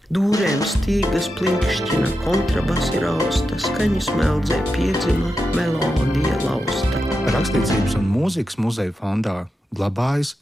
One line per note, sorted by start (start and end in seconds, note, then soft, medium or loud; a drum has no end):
0.32 snare medium
0.46 snare medium
0.61 snare medium
0.75 1.12 F1 medium
0.75 kick medium
0.75 closed hi-hat medium
1.02 1.09 C4 medium
1.02 1.09 E4 medium
1.02 1.09 F4 medium
1.02 1.09 A4 medium
1.02 cross-stick loud
1.02 closed hi-hat medium
1.11 1.25 C4 medium
1.11 1.25 E4 medium
1.11 1.25 F4 medium
1.11 1.25 A4 medium
1.18 1.56 G1 medium
1.18 1.61 A4 medium
1.18 1.63 D5 medium
1.18 closed hi-hat medium
1.45 2.02 G3 medium
1.45 2.02 A3 soft
1.45 1.52 C4 medium
1.45 1.52 E4 medium
1.45 1.60 E4 medium
1.45 1.52 F4 medium
1.45 1.52 C5 medium
1.45 cross-stick loud
1.45 closed hi-hat medium
1.54 1.68 C4 medium
1.54 1.68 E4 medium
1.54 1.68 F4 medium
1.54 1.68 A4 medium
1.61 1.86 A1 medium
1.61 2.44 E4 medium
1.61 2.45 A4 medium
1.61 2.51 C5 medium
1.61 kick medium
1.61 closed hi-hat medium
1.90 2.03 C2 medium
1.90 2.01 C4 medium
1.90 2.01 E4 medium
1.90 2.01 F4 medium
1.90 2.01 A4 medium
1.90 cross-stick medium
1.90 closed hi-hat medium
2.05 2.29 D#1 medium
2.05 closed hi-hat medium
2.33 2.47 E1 medium
2.33 2.44 C4 medium
2.33 2.44 E4 medium
2.33 2.44 F4 medium
2.33 2.44 G4 medium
2.33 cross-stick loud
2.33 closed hi-hat medium
2.46 2.86 F1 loud
2.46 2.76 C4 medium
2.46 2.76 D4 medium
2.46 2.74 A4 medium
2.46 kick loud
2.46 closed hi-hat medium
2.75 3.01 F3 soft
2.75 2.82 C4 medium
2.75 4.03 C4 soft
2.75 2.82 D4 medium
2.75 4.03 D4 soft
2.75 3.03 E4 soft
2.75 2.82 F4 soft
2.75 4.02 A4 medium
2.75 2.82 A4 medium
2.75 cross-stick loud
2.75 closed hi-hat medium
2.84 2.98 C4 medium
2.84 2.98 D4 medium
2.84 2.98 F4 medium
2.84 2.98 G4 medium
2.91 3.16 A1 medium
2.91 closed hi-hat medium
3.20 3.33 A#1 medium
3.20 3.26 C4 medium
3.20 3.26 D4 medium
3.20 3.26 F4 medium
3.20 3.26 C5 medium
3.20 cross-stick loud
3.20 closed hi-hat medium
3.27 3.42 C4 medium
3.27 3.42 D4 medium
3.27 3.42 F4 medium
3.27 3.42 A4 medium
3.35 3.59 G1 medium
3.35 kick medium
3.35 closed hi-hat medium
3.63 3.77 F1 medium
3.63 3.75 C4 medium
3.63 3.75 D4 medium
3.63 3.75 F4 medium
3.63 3.75 C5 medium
3.63 cross-stick medium
3.63 closed hi-hat medium
3.79 4.03 F1 medium
3.79 closed hi-hat medium
4.07 4.20 F#1 medium
4.07 4.18 C4 medium
4.07 4.18 D4 medium
4.07 4.18 F4 medium
4.07 4.18 C5 medium
4.07 cross-stick loud
4.07 closed hi-hat medium
4.23 4.59 G1 medium
4.23 4.90 G2 medium
4.23 kick medium
4.23 closed hi-hat medium
4.50 4.56 B3 medium
4.50 4.56 D4 medium
4.50 4.56 F4 medium
4.50 4.56 G4 medium
4.50 cross-stick loud
4.50 closed hi-hat medium
4.58 4.72 B3 medium
4.58 4.72 D4 medium
4.58 4.72 F4 medium
4.58 4.72 A4 medium
4.66 4.90 B1 medium
4.66 4.94 F4 medium
4.66 5.38 B4 medium
4.66 5.07 D5 medium
4.66 closed hi-hat medium
4.93 5.07 A1 medium
4.93 5.19 A3 soft
4.93 5.19 B3 soft
4.93 5.00 B3 medium
4.93 5.00 D4 medium
4.93 5.00 F4 medium
4.93 5.09 F4 medium
4.93 5.00 G4 medium
4.93 cross-stick loud
4.93 closed hi-hat medium
5.02 5.16 B3 medium
5.02 5.16 D4 medium
5.02 5.16 F4 medium
5.02 5.16 A4 medium
5.09 5.33 G1 medium
5.09 5.38 F4 medium
5.09 5.39 C5 medium
5.09 kick medium
5.09 closed hi-hat medium
5.37 5.51 F1 medium
5.37 5.49 B3 medium
5.37 5.49 D4 medium
5.37 5.93 D4 medium
5.37 5.49 F4 medium
5.37 5.80 F4 medium
5.37 5.49 G4 medium
5.37 5.83 B4 medium
5.37 cross-stick medium
5.37 closed hi-hat medium
5.53 5.77 A#1 medium
5.53 closed hi-hat medium
5.81 5.94 B1 medium
5.81 5.92 B3 medium
5.81 5.92 D4 medium
5.81 5.92 F4 medium
5.81 5.96 F4 medium
5.81 5.92 G4 medium
5.81 6.64 G4 medium
5.81 6.71 C5 medium
5.81 cross-stick loud
5.81 closed hi-hat medium
5.96 6.33 C2 medium
5.96 6.64 C3 medium
5.96 6.29 G3 soft
5.96 6.29 C4 soft
5.96 6.29 F4 medium
5.96 kick medium
5.96 closed hi-hat medium
6.24 6.30 G3 medium
6.24 6.30 C4 soft
6.24 6.30 F4 soft
6.24 6.30 G4 medium
6.24 cross-stick medium
6.24 closed hi-hat medium
6.32 6.46 G3 medium
6.32 6.46 C4 medium
6.32 6.46 F4 medium
6.32 6.46 G4 medium
6.40 6.64 A1 medium
6.40 closed hi-hat medium
6.67 6.81 A#1 medium
6.67 6.73 G3 medium
6.67 6.73 C4 medium
6.67 6.73 F4 medium
6.67 6.73 A4 medium
6.67 6.83 D5 medium
6.67 cross-stick loud
6.67 closed hi-hat medium
6.75 6.83 G3 medium
6.75 6.83 C4 medium
6.75 6.83 F4 medium
6.75 6.83 G4 medium
6.82 7.07 C2 medium
6.82 7.50 C3 medium
6.82 7.50 G3 soft
6.82 7.51 C4 soft
6.82 7.51 E4 soft
6.82 7.66 G4 medium
6.82 7.66 C5 medium
6.82 7.51 E5 medium
6.82 kick medium
6.82 closed hi-hat medium
7.11 7.24 A1 medium
7.11 7.22 G3 medium
7.11 7.22 C4 medium
7.11 7.22 E4 medium
7.11 7.22 G4 medium
7.11 cross-stick medium
7.11 closed hi-hat medium
7.26 7.63 G1 medium
7.26 snare soft
7.40 high tom medium
7.54 7.65 G3 medium
7.54 7.65 C4 medium
7.54 7.65 E4 medium
7.54 7.65 G4 medium
7.54 mid tom medium
7.62 floor tom medium
7.69 7.96 F1 medium
7.69 7.96 F2 medium
7.69 7.96 F3 medium
7.69 7.96 A3 medium
7.69 7.96 C4 medium
7.69 7.96 E4 medium
7.69 7.95 F4 medium
7.69 7.96 A4 medium
7.69 snare medium
7.69 floor tom medium